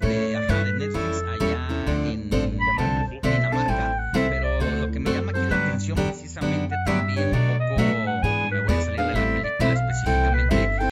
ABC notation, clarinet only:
X:1
M:4/4
L:1/8
Q:"Swing" 1/4=132
K:Am
V:1 name="Clarinet"
^c d B ^G A4 | z3 b a c e a | g ^f e d c E A c | B z4 ^f e ^c |
d ^d e ^f ^g B =d =f | e d (3e f ^f g B e g |]